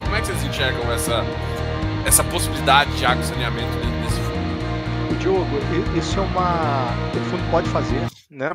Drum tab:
RD |x-x-x-x-x-x-x-x-|x-x-x-x-x-x-x-x-|x-x-x-x-x-x-x-x-|x-x-x-x-x-x-x-x-|
SD |--------o-------|---o----o-------|---o----o-------|---o----o-------|
BD |o-------------o-|o-------------o-|o-------------o-|o-------------o-|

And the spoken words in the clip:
Como é que vocês enxergam essa, essa possibilidade de água saneamento dentro desse fundo? O Diogo, isso é uma. O fundo pode fazer, né?